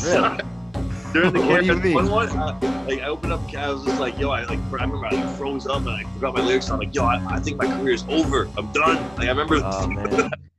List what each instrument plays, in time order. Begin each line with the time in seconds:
0.11 picked electric bass B1, snare, open hi-hat
0.42 picked electric bass A#1
0.74 picked electric bass B1, kick, open hi-hat
1.05 picked electric bass B1
1.36 picked electric bass B1, snare, open hi-hat
1.68 kick
1.99 picked electric bass F#2, kick, open hi-hat
2.30 picked electric bass B1, kick
2.61 picked electric bass B1, snare, open hi-hat
2.92 picked electric bass C2
3.23 picked electric bass C#2, kick, open hi-hat
3.55 picked electric bass C#2
3.86 picked electric bass C#2, snare, open hi-hat
4.17 picked electric bass C#2, kick
4.48 picked electric bass B1, kick, open hi-hat
4.80 picked electric bass C#2, kick
5.10 picked electric bass B1, snare, open hi-hat
5.42 picked electric bass C#2
5.73 picked electric bass B1, kick, open hi-hat
6.04 picked electric bass B1
6.36 picked electric bass B1, snare, open hi-hat
6.67 kick
6.98 picked electric bass F#2, kick, open hi-hat
7.29 picked electric bass B1, kick
7.60 picked electric bass B1, snare, open hi-hat
7.92 picked electric bass B1
8.09 snare
8.23 picked electric bass C#2, kick, open hi-hat
8.54 picked electric bass C#2
8.86 picked electric bass C#2, snare, open hi-hat
9.17 picked electric bass C#2, kick
9.48 picked electric bass B1, kick, open hi-hat
9.79 picked electric bass C#2, kick
10.10 picked electric bass B1, snare, open hi-hat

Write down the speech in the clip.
sucked. During the What do you KRS One mean? one, I, like I opened up, I was just like, yo, I like, I remember I like froze up and I forgot my lyrics. And I'm like, yo, I, I think my career is over. I'm done. Like I remember, Oh man.